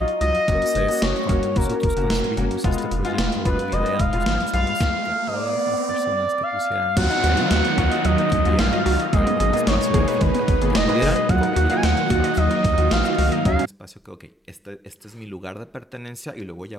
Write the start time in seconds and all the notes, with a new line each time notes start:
Already playing: D#5
0.08 closed hi-hat
0.21 C#2 F#3 D#4 F4 D#5, closed hi-hat
0.35 closed hi-hat
0.48 F#1 A#3 C#4 F#4, kick, closed hi-hat
0.62 closed hi-hat
0.75 F#1, closed hi-hat
0.88 A#3 C#4 F#4, closed hi-hat
1.02 F#1 C#5, snare, closed hi-hat
1.16 closed hi-hat
1.29 F#1 A#3 C#4 F#4, kick, closed hi-hat
1.43 closed hi-hat
1.56 F#1 A#3 C#4 F#4 A#4, kick, closed hi-hat
1.70 closed hi-hat
1.83 F#1 A#4, kick, closed hi-hat
1.97 F#1 A#3 C#4 F#4, closed hi-hat
2.10 F1, snare, closed hi-hat
2.24 closed hi-hat
2.37 F#1 A#3 C#4 F#4, closed hi-hat
2.51 closed hi-hat
2.64 F1 G#3 B3 F4, kick, closed hi-hat, riser
2.78 closed hi-hat
2.91 F1, closed hi-hat
3.05 G#3 B3 F4, closed hi-hat
3.18 F1, snare, closed hi-hat
3.32 closed hi-hat
3.45 F1 G#3 B3 F4 B4, kick, closed hi-hat
3.59 closed hi-hat
3.72 F1 G#3 B3 D#4 D#5, closed hi-hat
3.86 closed hi-hat
3.99 F1 F5, kick, closed hi-hat
4.13 F1 G#3 B3 F4, closed hi-hat
4.26 G#1, snare, closed hi-hat
4.40 closed hi-hat
4.53 B1 G#3 B3 F4 F5, closed hi-hat
4.67 closed hi-hat
4.81 kick, snare
5.28 D#5
5.35 D5
5.89 D5
6.16 D5
6.43 F5
6.97 D#2 D#3 F#3 D#4 F4 F#5, kick, closed hi-hat, crash, downlifter
7.10 D#4, closed hi-hat
7.24 D#2 F#4, closed hi-hat
7.37 F#3 D#4 F4 F5, closed hi-hat
7.51 D#2 F#5, snare, closed hi-hat
7.65 closed hi-hat
7.78 D#2 F#3 D#4 F4 F#4, kick, closed hi-hat
7.91 D#5, closed hi-hat
8.05 D#2 F#3 D#5, closed hi-hat
8.18 D#4, closed hi-hat
8.32 D#2, kick, closed hi-hat
8.45 D#2 F#3 D#4 F4, closed hi-hat
8.59 A#1 F5, snare, closed hi-hat
8.72 F#3 D#4 F4 D#5, closed hi-hat
8.86 C#2 F#4, open hi-hat
8.99 D#5, closed hi-hat
9.13 G#1 B2 G#3 A#3 B3 D#4 G#4 D#5, kick, closed hi-hat
9.27 B3, closed hi-hat
9.40 G#1 G#4, closed hi-hat
9.53 A#3 B3 G#4 D#5, closed hi-hat
9.67 G#1 C#5, snare, closed hi-hat
9.81 closed hi-hat
9.94 G#1 A#3 B3 G#4, kick, closed hi-hat
10.08 B4, closed hi-hat
10.21 G#1 G#3 B4, kick, closed hi-hat
10.35 B3, closed hi-hat
10.48 G#1, kick, closed hi-hat
10.62 G#1 A#3 B3 G#4, closed hi-hat
10.75 F1 D#5, snare, closed hi-hat
10.89 A#3 B3 G#4 B4, closed hi-hat
11.02 F#1 G#4, open hi-hat
11.16 B4, closed hi-hat
11.29 D#2 D#3 F#3 A#3 D#4 F4 F#4 F#5, kick, closed hi-hat
11.43 D#4, closed hi-hat
11.56 D#2 F#4, closed hi-hat
11.70 D#4 F4 F#4 F5, closed hi-hat
11.76 G#5
11.83 D#2 F#5, snare, closed hi-hat
11.97 closed hi-hat
12.10 D#2 D#4 F4 F#4, kick, closed hi-hat
12.24 D#5, closed hi-hat
12.37 D#2 F#3 D#5, closed hi-hat
12.51 D#4, closed hi-hat
12.64 D#2, kick, closed hi-hat
12.78 D#2 D#4 F4 F#4, closed hi-hat
12.91 A#1 F5, snare, closed hi-hat
13.05 D#4 F4 F#4 D#5, closed hi-hat
13.18 C#2 F#4, open hi-hat
13.32 D#5, closed hi-hat
13.45 D#2 C#3 F#3 A#3 C#4 D#4 F#4 F5, kick, closed hi-hat
13.59 C#4, closed hi-hat